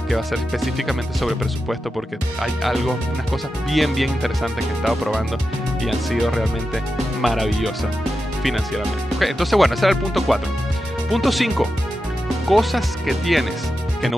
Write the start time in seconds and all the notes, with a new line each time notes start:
Already playing: D#3 F#3 A#3 D#4 F#4
0.09 D#2, kick, closed hi-hat
0.22 closed hi-hat
0.35 D#2, closed hi-hat
0.49 closed hi-hat
0.62 D#2, snare, closed hi-hat, mid tom
0.75 closed hi-hat
0.89 D#2, closed hi-hat
1.01 closed hi-hat
1.15 D#1, kick, snare, closed hi-hat
1.28 closed hi-hat, mid tom
1.42 D#2, closed hi-hat
1.55 closed hi-hat
2.21 D#2 A#2 D#3 F#3 D#4 F#4 A#4, kick, closed hi-hat, crash
2.34 closed hi-hat
2.48 D#2, closed hi-hat
2.61 closed hi-hat
2.74 D#2, snare, closed hi-hat, mid tom
2.88 closed hi-hat
3.01 D#2, closed hi-hat
3.15 closed hi-hat
3.27 D#2 G#4, kick, closed hi-hat
3.41 closed hi-hat
3.54 A#1 F#4, closed hi-hat
3.68 closed hi-hat
3.81 D#2 A#4, snare, closed hi-hat
3.94 closed hi-hat
4.07 D#2 G#4, closed hi-hat
4.20 closed hi-hat
4.34 D#2 C#4 A#4, kick, closed hi-hat
4.47 closed hi-hat
4.60 D#2 G#4, snare, closed hi-hat
4.75 closed hi-hat
4.87 D#2, snare, closed hi-hat
5.00 closed hi-hat
5.13 D#2, closed hi-hat
5.27 closed hi-hat
5.39 D#2 F#4, kick, closed hi-hat
5.53 closed hi-hat, mid tom
5.66 A#1, closed hi-hat
5.79 closed hi-hat
5.92 D#2 D#4, snare, closed hi-hat
6.06 closed hi-hat
6.20 D#2 A#4, closed hi-hat
6.33 closed hi-hat, mid tom
6.45 G#1 B2 D#3 G#3 D#4 F#4 G#4, kick, closed hi-hat
6.59 closed hi-hat
6.73 G#1, closed hi-hat
6.86 closed hi-hat
6.99 G#1, snare, closed hi-hat, mid tom
7.12 closed hi-hat
7.26 G#1, closed hi-hat
7.39 closed hi-hat
7.51 G#1 F4, kick, closed hi-hat
7.66 closed hi-hat
7.79 D#2 D#4, closed hi-hat
7.92 closed hi-hat
8.06 G#1 G#4, snare, closed hi-hat
8.19 closed hi-hat
8.32 G#1 F#4, closed hi-hat
8.45 closed hi-hat
8.58 C#2 C#3 G#3 G#4 F5, kick, closed hi-hat
8.71 closed hi-hat
8.84 C#2 F#4, snare, closed hi-hat
8.99 closed hi-hat
9.11 C#2, snare, closed hi-hat
9.25 closed hi-hat
9.38 C#2, closed hi-hat
9.51 closed hi-hat
9.64 C#2 F4, kick, closed hi-hat
9.78 closed hi-hat, mid tom
9.91 G#1, closed hi-hat
10.05 closed hi-hat
10.17 C#2 C#4, snare, closed hi-hat
10.32 closed hi-hat
10.44 C#2 C#5, closed hi-hat
10.57 closed hi-hat, mid tom
10.70 D#2 A#2 D#3 F#3 D#4 F#4 A#4, kick, closed hi-hat
10.85 closed hi-hat
10.97 D#2, closed hi-hat
11.10 closed hi-hat
11.23 D#2, snare, closed hi-hat, mid tom
11.37 closed hi-hat
11.50 D#2, closed hi-hat
11.64 closed hi-hat
11.77 D#2 G#4, kick, closed hi-hat
11.91 closed hi-hat
12.04 A#1 F#4, closed hi-hat
12.17 closed hi-hat
12.30 D#2 A#4, snare, closed hi-hat
12.44 closed hi-hat
12.57 D#2 B4, closed hi-hat
12.70 closed hi-hat
12.83 D#2 A#4, kick, closed hi-hat
12.97 closed hi-hat
13.09 D#2, snare, closed hi-hat
13.23 closed hi-hat
13.37 D#2, snare, closed hi-hat
13.50 closed hi-hat
13.63 D#2, closed hi-hat
13.77 closed hi-hat
13.88 D#2 G#4, kick, closed hi-hat
14.03 closed hi-hat, mid tom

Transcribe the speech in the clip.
que va a ser específicamente sobre presupuesto, porque hay algo, unas cosas bien, bien interesantes que he estado probando y han sido realmente maravillosas financieramente. Okay, entonces, bueno, ese era el punto 4. Punto 5. Cosas que tienes que no